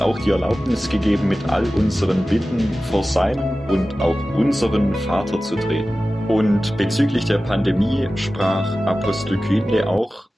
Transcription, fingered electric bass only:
0.00 0.13 G#1 medium
0.19 0.45 C#2 medium
0.50 0.76 C#2 medium
0.82 1.08 C#2 medium
1.14 1.39 C#3 medium
1.45 1.70 C#2 medium
1.77 1.91 E2 medium
1.94 2.06 F#2 medium
2.26 2.38 E2 medium
2.57 2.69 C#2 medium
2.71 2.85 B1 medium
2.90 3.01 C2 medium
3.04 3.29 C#2 loud
3.35 3.85 C#2 medium
3.97 4.23 C#2 medium
4.29 4.54 C#3 loud
4.61 5.11 C#2 medium
5.56 5.81 A1 loud
5.87 6.38 A1 medium
6.51 6.76 A1 medium
6.82 7.07 A2 loud
7.13 7.39 A1 medium
7.45 7.70 B1 medium
7.76 8.02 G1 medium
8.09 8.34 G#1 loud
8.40 8.90 G#1 medium
9.03 9.28 G#1 medium
9.34 9.59 G#2 medium
9.66 9.98 G#1 medium

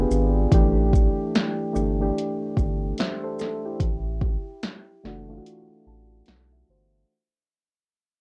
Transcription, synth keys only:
0.00 0.53 B3 medium
0.00 0.53 D4 medium
0.00 0.54 F4 medium
0.00 0.53 G4 medium
0.00 0.20 G#4 medium
0.00 0.53 B4 medium
0.51 1.39 E3 loud
0.51 1.39 A3 medium
0.51 1.40 D4 medium
0.51 1.40 G4 loud
1.73 1.91 E3 medium
1.73 1.91 A3 medium
1.73 1.92 D4 medium
1.73 1.92 G4 medium
2.00 3.14 E3 medium
2.00 3.14 A3 medium
2.00 3.15 D4 medium
2.00 2.99 G4 medium
2.99 3.22 C5 medium
2.99 3.22 E5 medium
3.24 3.39 A4 medium
3.24 3.39 C5 medium
3.40 3.63 A4 medium
3.66 4.04 E4 soft
3.66 4.04 G4 medium
5.04 5.21 E3 medium
5.04 5.21 A3 medium
5.04 5.22 D4 medium
5.04 5.22 F#4 medium
5.28 6.42 E3 medium
5.28 6.43 A3 medium
5.28 6.43 D4 medium
5.28 5.35 F4 medium
5.37 6.47 F#4 medium
5.87 6.25 A5 medium
6.28 6.50 F#5 medium
6.52 6.67 E5 medium
6.70 7.07 C5 medium

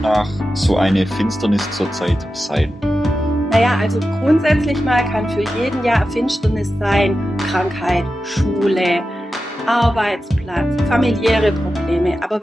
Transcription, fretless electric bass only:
0.15 1.97 G1 medium
2.56 muted fretless electric bass stroke soft
2.82 2.98 G1 medium
3.05 3.40 D2 medium
3.53 4.39 G2 loud
4.50 5.95 G1 medium
5.95 6.30 B1 medium
6.43 7.78 G1 medium
7.89 8.07 C2 medium
10.31 muted fretless electric bass stroke soft
10.56 10.72 C2 loud
10.79 11.14 G1 medium
11.28 12.14 D2 loud

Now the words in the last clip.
nach so eine Finsternis zurzeit sein? Naja, also grundsätzlich mal kann für jeden Jahr Finsternis sein, Krankheit, Schule, Arbeitsplatz, familiäre Probleme. Aber